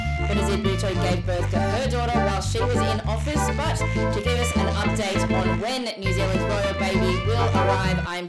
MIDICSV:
0, 0, Header, 1, 6, 480
1, 0, Start_track
1, 0, Key_signature, 0, "minor"
1, 0, Tempo, 299850
1, 66, Time_signature, 4, 2, 24, 8
1, 12906, End_track
2, 0, Start_track
2, 0, Title_t, "Clean electric guitar"
2, 0, Program_c, 0, 27
2, 0, Note_on_c, 0, 77, 85
2, 488, Note_off_c, 0, 77, 0
2, 528, Note_on_c, 0, 76, 92
2, 1026, Note_off_c, 0, 76, 0
2, 1032, Note_on_c, 0, 74, 75
2, 1700, Note_off_c, 0, 74, 0
2, 5580, Note_on_c, 0, 69, 77
2, 6033, Note_off_c, 0, 69, 0
2, 6101, Note_on_c, 0, 72, 87
2, 6829, Note_off_c, 0, 72, 0
2, 6834, Note_on_c, 0, 74, 92
2, 6914, Note_off_c, 0, 74, 0
2, 7079, Note_on_c, 0, 74, 97
2, 7728, Note_off_c, 0, 74, 0
2, 7749, Note_on_c, 0, 69, 91
2, 7755, Note_on_c, 0, 72, 83
2, 7762, Note_on_c, 0, 76, 89
2, 7906, Note_off_c, 0, 72, 0
2, 7907, Note_off_c, 0, 69, 0
2, 7912, Note_off_c, 0, 76, 0
2, 8250, Note_on_c, 0, 69, 91
2, 8253, Note_on_c, 0, 72, 88
2, 8256, Note_on_c, 0, 76, 97
2, 8397, Note_off_c, 0, 72, 0
2, 8399, Note_off_c, 0, 69, 0
2, 8401, Note_off_c, 0, 76, 0
2, 8475, Note_on_c, 0, 69, 85
2, 8483, Note_on_c, 0, 72, 74
2, 8489, Note_on_c, 0, 76, 87
2, 8630, Note_off_c, 0, 69, 0
2, 8630, Note_off_c, 0, 72, 0
2, 8637, Note_off_c, 0, 76, 0
2, 8720, Note_on_c, 0, 69, 88
2, 8729, Note_on_c, 0, 72, 89
2, 8731, Note_on_c, 0, 76, 76
2, 8872, Note_off_c, 0, 69, 0
2, 8875, Note_off_c, 0, 76, 0
2, 8877, Note_off_c, 0, 72, 0
2, 9702, Note_on_c, 0, 72, 93
2, 9912, Note_off_c, 0, 72, 0
2, 9921, Note_on_c, 0, 69, 91
2, 10001, Note_off_c, 0, 69, 0
2, 10161, Note_on_c, 0, 76, 97
2, 10603, Note_off_c, 0, 76, 0
2, 10622, Note_on_c, 0, 74, 90
2, 10868, Note_on_c, 0, 72, 83
2, 10874, Note_off_c, 0, 74, 0
2, 11092, Note_off_c, 0, 72, 0
2, 11111, Note_on_c, 0, 72, 92
2, 11191, Note_off_c, 0, 72, 0
2, 11342, Note_on_c, 0, 74, 84
2, 12720, Note_off_c, 0, 74, 0
2, 12906, End_track
3, 0, Start_track
3, 0, Title_t, "Tenor saxophone"
3, 0, Program_c, 1, 66
3, 11812, Note_on_c, 1, 69, 93
3, 11924, Note_off_c, 1, 69, 0
3, 12078, Note_on_c, 1, 69, 107
3, 12306, Note_on_c, 1, 71, 101
3, 12330, Note_off_c, 1, 69, 0
3, 12906, Note_off_c, 1, 71, 0
3, 12906, End_track
4, 0, Start_track
4, 0, Title_t, "Accordion"
4, 0, Program_c, 2, 21
4, 299, Note_on_c, 2, 62, 67
4, 301, Note_on_c, 2, 65, 57
4, 314, Note_on_c, 2, 69, 73
4, 387, Note_off_c, 2, 62, 0
4, 387, Note_off_c, 2, 65, 0
4, 394, Note_off_c, 2, 69, 0
4, 543, Note_on_c, 2, 62, 68
4, 548, Note_on_c, 2, 65, 66
4, 559, Note_on_c, 2, 69, 81
4, 881, Note_off_c, 2, 62, 0
4, 883, Note_off_c, 2, 65, 0
4, 889, Note_off_c, 2, 69, 0
4, 1505, Note_on_c, 2, 65, 65
4, 1507, Note_on_c, 2, 62, 76
4, 1518, Note_on_c, 2, 69, 76
4, 1758, Note_off_c, 2, 65, 0
4, 1759, Note_off_c, 2, 62, 0
4, 1765, Note_off_c, 2, 69, 0
4, 2228, Note_on_c, 2, 67, 76
4, 2231, Note_on_c, 2, 62, 84
4, 2236, Note_on_c, 2, 71, 84
4, 2313, Note_off_c, 2, 67, 0
4, 2314, Note_off_c, 2, 62, 0
4, 2316, Note_off_c, 2, 71, 0
4, 2462, Note_on_c, 2, 62, 82
4, 2469, Note_on_c, 2, 67, 73
4, 2472, Note_on_c, 2, 74, 91
4, 2802, Note_off_c, 2, 62, 0
4, 2805, Note_off_c, 2, 67, 0
4, 2807, Note_off_c, 2, 74, 0
4, 3417, Note_on_c, 2, 67, 80
4, 3418, Note_on_c, 2, 62, 84
4, 3432, Note_on_c, 2, 74, 107
4, 3676, Note_off_c, 2, 62, 0
4, 3676, Note_off_c, 2, 67, 0
4, 3683, Note_off_c, 2, 74, 0
4, 4143, Note_on_c, 2, 62, 83
4, 4151, Note_on_c, 2, 67, 78
4, 4160, Note_on_c, 2, 71, 97
4, 4231, Note_off_c, 2, 62, 0
4, 4235, Note_off_c, 2, 67, 0
4, 4240, Note_off_c, 2, 71, 0
4, 4386, Note_on_c, 2, 62, 91
4, 4393, Note_on_c, 2, 67, 74
4, 4401, Note_on_c, 2, 74, 92
4, 4725, Note_off_c, 2, 62, 0
4, 4729, Note_off_c, 2, 67, 0
4, 4733, Note_off_c, 2, 74, 0
4, 5347, Note_on_c, 2, 62, 88
4, 5356, Note_on_c, 2, 67, 88
4, 5363, Note_on_c, 2, 71, 102
4, 5602, Note_off_c, 2, 62, 0
4, 5606, Note_off_c, 2, 67, 0
4, 5610, Note_off_c, 2, 71, 0
4, 6068, Note_on_c, 2, 64, 66
4, 6072, Note_on_c, 2, 69, 60
4, 6078, Note_on_c, 2, 72, 76
4, 6155, Note_off_c, 2, 64, 0
4, 6157, Note_off_c, 2, 69, 0
4, 6160, Note_off_c, 2, 72, 0
4, 6322, Note_on_c, 2, 64, 64
4, 6331, Note_on_c, 2, 69, 58
4, 6339, Note_on_c, 2, 72, 77
4, 6654, Note_off_c, 2, 64, 0
4, 6659, Note_off_c, 2, 69, 0
4, 6662, Note_off_c, 2, 72, 0
4, 7277, Note_on_c, 2, 64, 75
4, 7279, Note_on_c, 2, 69, 68
4, 7287, Note_on_c, 2, 72, 82
4, 7528, Note_off_c, 2, 64, 0
4, 7529, Note_off_c, 2, 69, 0
4, 7533, Note_off_c, 2, 72, 0
4, 7765, Note_on_c, 2, 72, 85
4, 7767, Note_on_c, 2, 69, 82
4, 7768, Note_on_c, 2, 64, 83
4, 7915, Note_off_c, 2, 72, 0
4, 7916, Note_off_c, 2, 64, 0
4, 7916, Note_off_c, 2, 69, 0
4, 8236, Note_on_c, 2, 64, 81
4, 8238, Note_on_c, 2, 69, 91
4, 8239, Note_on_c, 2, 72, 99
4, 8389, Note_off_c, 2, 64, 0
4, 8390, Note_off_c, 2, 69, 0
4, 8390, Note_off_c, 2, 72, 0
4, 8485, Note_on_c, 2, 69, 83
4, 8490, Note_on_c, 2, 64, 89
4, 8490, Note_on_c, 2, 72, 82
4, 8634, Note_off_c, 2, 69, 0
4, 8637, Note_off_c, 2, 64, 0
4, 8637, Note_off_c, 2, 72, 0
4, 8715, Note_on_c, 2, 64, 93
4, 8718, Note_on_c, 2, 69, 88
4, 8721, Note_on_c, 2, 72, 93
4, 8868, Note_off_c, 2, 64, 0
4, 8870, Note_off_c, 2, 69, 0
4, 8872, Note_off_c, 2, 72, 0
4, 9892, Note_on_c, 2, 64, 68
4, 9904, Note_on_c, 2, 69, 68
4, 9913, Note_on_c, 2, 72, 80
4, 9987, Note_off_c, 2, 64, 0
4, 9993, Note_off_c, 2, 69, 0
4, 9997, Note_off_c, 2, 72, 0
4, 10145, Note_on_c, 2, 64, 72
4, 10154, Note_on_c, 2, 69, 65
4, 10165, Note_on_c, 2, 72, 79
4, 10484, Note_off_c, 2, 64, 0
4, 10489, Note_off_c, 2, 69, 0
4, 10494, Note_off_c, 2, 72, 0
4, 11108, Note_on_c, 2, 64, 79
4, 11112, Note_on_c, 2, 69, 76
4, 11117, Note_on_c, 2, 72, 82
4, 11361, Note_off_c, 2, 64, 0
4, 11363, Note_off_c, 2, 69, 0
4, 11366, Note_off_c, 2, 72, 0
4, 11804, Note_on_c, 2, 62, 70
4, 11816, Note_on_c, 2, 71, 88
4, 11820, Note_on_c, 2, 67, 69
4, 11901, Note_off_c, 2, 62, 0
4, 11907, Note_off_c, 2, 71, 0
4, 11909, Note_off_c, 2, 67, 0
4, 12054, Note_on_c, 2, 62, 86
4, 12066, Note_on_c, 2, 67, 88
4, 12070, Note_on_c, 2, 71, 104
4, 12397, Note_off_c, 2, 62, 0
4, 12403, Note_off_c, 2, 67, 0
4, 12405, Note_off_c, 2, 71, 0
4, 12906, End_track
5, 0, Start_track
5, 0, Title_t, "Fingered electric bass"
5, 0, Program_c, 3, 33
5, 75, Note_on_c, 3, 38, 91
5, 263, Note_off_c, 3, 38, 0
5, 311, Note_on_c, 3, 38, 84
5, 886, Note_off_c, 3, 38, 0
5, 1031, Note_on_c, 3, 33, 86
5, 1414, Note_off_c, 3, 33, 0
5, 1508, Note_on_c, 3, 33, 84
5, 1892, Note_off_c, 3, 33, 0
5, 1980, Note_on_c, 3, 31, 93
5, 2175, Note_off_c, 3, 31, 0
5, 2216, Note_on_c, 3, 31, 83
5, 2798, Note_off_c, 3, 31, 0
5, 2959, Note_on_c, 3, 38, 84
5, 3340, Note_off_c, 3, 38, 0
5, 3442, Note_on_c, 3, 38, 87
5, 3822, Note_off_c, 3, 38, 0
5, 3909, Note_on_c, 3, 31, 89
5, 4102, Note_off_c, 3, 31, 0
5, 4157, Note_on_c, 3, 31, 88
5, 4731, Note_off_c, 3, 31, 0
5, 4875, Note_on_c, 3, 38, 83
5, 5258, Note_off_c, 3, 38, 0
5, 5366, Note_on_c, 3, 38, 85
5, 5745, Note_off_c, 3, 38, 0
5, 5848, Note_on_c, 3, 33, 91
5, 6034, Note_off_c, 3, 33, 0
5, 6082, Note_on_c, 3, 33, 91
5, 6655, Note_off_c, 3, 33, 0
5, 6807, Note_on_c, 3, 40, 91
5, 7186, Note_off_c, 3, 40, 0
5, 7295, Note_on_c, 3, 40, 99
5, 7671, Note_off_c, 3, 40, 0
5, 7766, Note_on_c, 3, 33, 99
5, 7939, Note_off_c, 3, 33, 0
5, 8240, Note_on_c, 3, 33, 94
5, 8416, Note_off_c, 3, 33, 0
5, 8488, Note_on_c, 3, 33, 88
5, 8660, Note_off_c, 3, 33, 0
5, 8727, Note_on_c, 3, 33, 99
5, 8899, Note_off_c, 3, 33, 0
5, 9681, Note_on_c, 3, 33, 101
5, 10633, Note_off_c, 3, 33, 0
5, 10633, Note_on_c, 3, 40, 101
5, 11016, Note_off_c, 3, 40, 0
5, 11116, Note_on_c, 3, 33, 95
5, 11497, Note_off_c, 3, 33, 0
5, 11595, Note_on_c, 3, 31, 105
5, 12545, Note_off_c, 3, 31, 0
5, 12545, Note_on_c, 3, 38, 102
5, 12906, Note_off_c, 3, 38, 0
5, 12906, End_track
6, 0, Start_track
6, 0, Title_t, "Drums"
6, 58, Note_on_c, 9, 74, 60
6, 218, Note_off_c, 9, 74, 0
6, 549, Note_on_c, 9, 73, 64
6, 564, Note_on_c, 9, 63, 61
6, 709, Note_off_c, 9, 73, 0
6, 724, Note_off_c, 9, 63, 0
6, 790, Note_on_c, 9, 73, 62
6, 810, Note_on_c, 9, 63, 69
6, 950, Note_off_c, 9, 73, 0
6, 970, Note_off_c, 9, 63, 0
6, 1033, Note_on_c, 9, 74, 62
6, 1053, Note_on_c, 9, 63, 63
6, 1193, Note_off_c, 9, 74, 0
6, 1214, Note_off_c, 9, 63, 0
6, 1505, Note_on_c, 9, 73, 69
6, 1535, Note_on_c, 9, 64, 66
6, 1665, Note_off_c, 9, 73, 0
6, 1695, Note_off_c, 9, 64, 0
6, 1753, Note_on_c, 9, 73, 68
6, 1771, Note_on_c, 9, 64, 71
6, 1913, Note_off_c, 9, 73, 0
6, 1931, Note_off_c, 9, 64, 0
6, 1995, Note_on_c, 9, 74, 59
6, 2155, Note_off_c, 9, 74, 0
6, 2474, Note_on_c, 9, 73, 60
6, 2485, Note_on_c, 9, 63, 76
6, 2634, Note_off_c, 9, 73, 0
6, 2645, Note_off_c, 9, 63, 0
6, 2717, Note_on_c, 9, 73, 73
6, 2877, Note_off_c, 9, 73, 0
6, 2939, Note_on_c, 9, 74, 67
6, 3099, Note_off_c, 9, 74, 0
6, 3423, Note_on_c, 9, 73, 71
6, 3434, Note_on_c, 9, 63, 71
6, 3583, Note_off_c, 9, 73, 0
6, 3594, Note_off_c, 9, 63, 0
6, 3669, Note_on_c, 9, 73, 64
6, 3829, Note_off_c, 9, 73, 0
6, 3903, Note_on_c, 9, 74, 66
6, 4063, Note_off_c, 9, 74, 0
6, 4393, Note_on_c, 9, 73, 63
6, 4403, Note_on_c, 9, 63, 70
6, 4553, Note_off_c, 9, 73, 0
6, 4563, Note_off_c, 9, 63, 0
6, 4629, Note_on_c, 9, 73, 74
6, 4789, Note_off_c, 9, 73, 0
6, 4869, Note_on_c, 9, 74, 71
6, 5029, Note_off_c, 9, 74, 0
6, 5359, Note_on_c, 9, 73, 69
6, 5369, Note_on_c, 9, 63, 73
6, 5519, Note_off_c, 9, 73, 0
6, 5529, Note_off_c, 9, 63, 0
6, 5609, Note_on_c, 9, 73, 73
6, 5769, Note_off_c, 9, 73, 0
6, 5851, Note_on_c, 9, 74, 66
6, 6011, Note_off_c, 9, 74, 0
6, 6327, Note_on_c, 9, 63, 73
6, 6334, Note_on_c, 9, 73, 64
6, 6487, Note_off_c, 9, 63, 0
6, 6494, Note_off_c, 9, 73, 0
6, 6570, Note_on_c, 9, 73, 69
6, 6731, Note_off_c, 9, 73, 0
6, 6828, Note_on_c, 9, 74, 66
6, 6988, Note_off_c, 9, 74, 0
6, 7280, Note_on_c, 9, 73, 70
6, 7293, Note_on_c, 9, 63, 85
6, 7440, Note_off_c, 9, 73, 0
6, 7453, Note_off_c, 9, 63, 0
6, 7525, Note_on_c, 9, 73, 76
6, 7685, Note_off_c, 9, 73, 0
6, 7760, Note_on_c, 9, 74, 100
6, 7776, Note_on_c, 9, 63, 95
6, 7920, Note_off_c, 9, 74, 0
6, 7936, Note_off_c, 9, 63, 0
6, 8234, Note_on_c, 9, 74, 87
6, 8251, Note_on_c, 9, 63, 82
6, 8394, Note_off_c, 9, 74, 0
6, 8411, Note_off_c, 9, 63, 0
6, 8484, Note_on_c, 9, 74, 100
6, 8486, Note_on_c, 9, 63, 87
6, 8644, Note_off_c, 9, 74, 0
6, 8646, Note_off_c, 9, 63, 0
6, 8717, Note_on_c, 9, 74, 99
6, 8726, Note_on_c, 9, 63, 83
6, 8877, Note_off_c, 9, 74, 0
6, 8886, Note_off_c, 9, 63, 0
6, 9676, Note_on_c, 9, 74, 69
6, 9836, Note_off_c, 9, 74, 0
6, 9927, Note_on_c, 9, 63, 32
6, 10087, Note_off_c, 9, 63, 0
6, 10158, Note_on_c, 9, 73, 64
6, 10162, Note_on_c, 9, 63, 96
6, 10318, Note_off_c, 9, 73, 0
6, 10322, Note_off_c, 9, 63, 0
6, 10397, Note_on_c, 9, 73, 78
6, 10557, Note_off_c, 9, 73, 0
6, 10634, Note_on_c, 9, 74, 72
6, 10644, Note_on_c, 9, 63, 35
6, 10794, Note_off_c, 9, 74, 0
6, 10804, Note_off_c, 9, 63, 0
6, 10890, Note_on_c, 9, 63, 60
6, 11050, Note_off_c, 9, 63, 0
6, 11118, Note_on_c, 9, 73, 74
6, 11127, Note_on_c, 9, 63, 87
6, 11278, Note_off_c, 9, 73, 0
6, 11287, Note_off_c, 9, 63, 0
6, 11374, Note_on_c, 9, 73, 72
6, 11534, Note_off_c, 9, 73, 0
6, 11605, Note_on_c, 9, 74, 71
6, 11765, Note_off_c, 9, 74, 0
6, 11845, Note_on_c, 9, 63, 34
6, 12005, Note_off_c, 9, 63, 0
6, 12070, Note_on_c, 9, 73, 73
6, 12083, Note_on_c, 9, 63, 92
6, 12230, Note_off_c, 9, 73, 0
6, 12243, Note_off_c, 9, 63, 0
6, 12313, Note_on_c, 9, 73, 73
6, 12473, Note_off_c, 9, 73, 0
6, 12550, Note_on_c, 9, 74, 67
6, 12561, Note_on_c, 9, 63, 34
6, 12561, Note_on_c, 9, 64, 72
6, 12710, Note_off_c, 9, 74, 0
6, 12721, Note_off_c, 9, 63, 0
6, 12721, Note_off_c, 9, 64, 0
6, 12906, End_track
0, 0, End_of_file